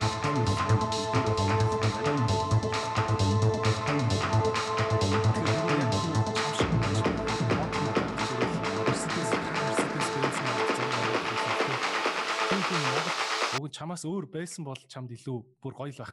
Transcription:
Already playing: A4 E5 A5 C6, riser
0.01 A2, clap, open hi-hat
0.13 closed hi-hat
0.24 D3, clap, closed hi-hat
0.36 A2, closed hi-hat
0.47 G2, open hi-hat
0.58 clap, closed hi-hat
0.69 A2, closed hi-hat
0.81 A3, closed hi-hat
0.92 open hi-hat
1.04 closed hi-hat
1.15 A2, clap, closed hi-hat
1.26 A2, closed hi-hat
1.37 G2, open hi-hat
1.49 A2, clap, closed hi-hat
1.60 A2, closed hi-hat
1.72 A3, closed hi-hat
1.83 A2, clap, open hi-hat
1.95 closed hi-hat
2.06 D3, clap, closed hi-hat
2.17 A2, closed hi-hat
2.28 G2, open hi-hat
2.40 closed hi-hat
2.51 A2, closed hi-hat
2.63 A3, closed hi-hat
2.74 clap, open hi-hat
2.86 closed hi-hat
2.96 A2, clap, closed hi-hat
3.08 A2, closed hi-hat
3.19 G2, open hi-hat
3.31 A2, closed hi-hat
3.42 A2, closed hi-hat
3.54 A3, closed hi-hat
3.65 A2, clap, open hi-hat
3.76 closed hi-hat
3.87 D3, clap, closed hi-hat
3.99 A2, closed hi-hat
4.10 G2, open hi-hat
4.22 clap, closed hi-hat
4.33 A2, closed hi-hat
4.45 A3, closed hi-hat
4.56 clap, open hi-hat
4.67 closed hi-hat
4.78 A2, clap, closed hi-hat
4.90 A2, closed hi-hat
5.01 G2, open hi-hat
5.13 A2, clap
5.24 A2, closed hi-hat
5.36 A3, closed hi-hat
5.47 A2, clap, open hi-hat
5.58 closed hi-hat
5.69 D3, clap, closed hi-hat
5.81 A2, closed hi-hat
5.92 G2, open hi-hat
6.04 closed hi-hat
6.15 A2, closed hi-hat
6.27 A3, closed hi-hat
6.37 clap, open hi-hat
6.49 closed hi-hat
6.60 A2, kick, clap, closed hi-hat
6.72 A2, closed hi-hat, mid tom
6.83 G2, clap, open hi-hat
6.95 A2, closed hi-hat
7.06 G2, kick, clap, closed hi-hat
7.17 A3, closed hi-hat
7.28 A2, clap, open hi-hat
7.40 closed hi-hat, mid tom
7.51 A2, kick, clap, closed hi-hat
7.63 A2, closed hi-hat
7.74 G2, clap, open hi-hat
7.86 A2, closed hi-hat
7.96 G2, kick, clap, closed hi-hat
8.08 A3, closed hi-hat
8.19 A2, clap, open hi-hat
8.31 closed hi-hat
8.42 A2, kick, clap, closed hi-hat
8.54 A2, closed hi-hat, mid tom
8.65 G2, clap, open hi-hat
8.77 A2, closed hi-hat
8.87 G2, kick, clap, closed hi-hat
8.99 A3, closed hi-hat
9.10 A2, clap, open hi-hat
9.22 closed hi-hat, mid tom
9.33 A2, kick, clap, closed hi-hat
9.45 A2, closed hi-hat
9.56 G2, clap, open hi-hat
9.67 A2, closed hi-hat
9.78 G2, kick, clap, closed hi-hat
9.90 A3, closed hi-hat
10.01 A2, clap, mid tom, open hi-hat
10.13 closed hi-hat
10.24 A2, kick, clap, closed hi-hat
10.36 A2, clap, closed hi-hat, mid tom
10.47 G2, clap, open hi-hat
10.58 A2, clap, closed hi-hat
10.69 A2, kick, clap, closed hi-hat
10.81 A2, clap, closed hi-hat
10.92 G2, clap, open hi-hat
11.04 A2, clap, closed hi-hat, mid tom
11.15 A2, kick, clap, closed hi-hat
11.26 A2, clap, closed hi-hat
11.37 G2, clap, open hi-hat
11.49 A2, clap, closed hi-hat
11.60 A2, kick, clap, closed hi-hat
11.72 A2, clap, closed hi-hat
11.83 G2, clap, open hi-hat
11.95 A2, clap, closed hi-hat
12.06 A2, kick, clap, closed hi-hat
12.17 A2, clap, closed hi-hat, mid tom
12.28 A2, clap, open hi-hat
12.40 A2, clap, closed hi-hat
12.51 A2, kick, clap, closed hi-hat
12.63 A2, clap, closed hi-hat
12.74 A2, clap, open hi-hat
12.86 A2, clap, closed hi-hat, mid tom
12.96 A2, kick, clap, closed hi-hat
13.08 A2, clap, closed hi-hat
13.19 A2, clap, mid tom, open hi-hat
13.31 A2, clap, closed hi-hat
13.42 A2, kick, clap, closed hi-hat
13.54 A2, clap, closed hi-hat

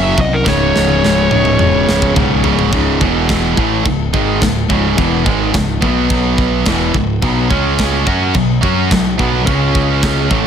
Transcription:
Already playing: F#1 F#2 C#3 F#3 E5
0.17 C2 F#2 C#3 F#3 D#5, kick
0.34 A#4
0.45 C#1 C#2 G#2 C#3 C#5, kick, snare
0.73 C#1 C#2 G#2 C#3, snare
0.89 high tom
1.02 C#1 C#2 G#2 C#3, snare
1.30 C#1 C#2 G#2 C#3, mid tom
1.45 mid tom
1.58 E1 C#2 G#2 C#3, mid tom
1.86 C#1 C#2 G#2 C#3, snare
2.02 kick
2.15 B1 C#2 G#2 C#3, kick, floor tom
2.43 C#1 C#2 G#2 C#3, floor tom
2.59 floor tom
2.72 C#1 C#2 G#2 C#3, kick, china
3.00 E1 E2 B2 E3, kick
3.29 kick, snare, china
3.57 A1 A2 E3 A3, kick
3.85 C#1 C#2 G#2, kick, china
4.13 G#1 G#2 D#3 G#3, kick
4.42 C#1 C#2 G#2, kick, snare, china
4.69 C#1 C#2 G#2 C#3, kick
4.96 E1 E2 B2 E3, kick, china
5.25 G#1 G#2 D#3 G#3, kick
5.53 C#1 C#2 G#2, kick, snare, china
5.81 B1 B2 F#3 B3, kick
6.10 kick, china
6.38 kick
6.65 E1 E2 B2 E3, kick, snare, china
6.94 C#1 C#2 G#2, kick
7.22 B1 B2 F#3 B3, kick, china
7.50 C#2 C#3 G#3 C#4, kick
7.79 kick, snare, china
8.06 F#2 F#3 C#4 F#4, kick
8.34 B1 B2 F#3, kick, china
8.62 F#2 F#3 C#4 F#4, kick
8.91 B1 B2 F#3, kick, snare, china
9.19 B1 B2 F#3 B3, kick
9.47 C#2 C#3 G#3 C#4, kick, china
9.75 kick
10.03 kick, snare, china
10.30 A1 A2 E3 A3, kick

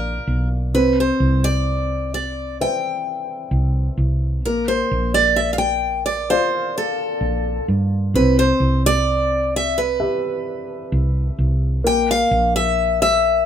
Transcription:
Already playing: A#1 A#3 A#4 D5 F5
0.27 B1
0.74 C2 C4 B4
1.00 C5
1.20 C2
1.44 D5
2.14 D5
2.61 B4 C5 E5 G5
3.51 C2
3.98 C2
4.45 A#1 A#3 A#4
4.68 C5
4.91 A#1
5.14 D5
5.36 E5
5.53 F5
5.58 G5
6.06 D5
6.30 F4 C5 D5 F5
6.78 A4
7.21 A#1
7.68 G2
8.14 C2 C4 B4
8.39 C5
8.60 C2
8.86 D5
9.56 E5
9.78 B4
10.00 G4 B4 E5
10.92 C2
11.39 C2
11.84 A#1 A#3 G5
12.11 F5
12.31 A#1
12.56 E5
13.02 E5

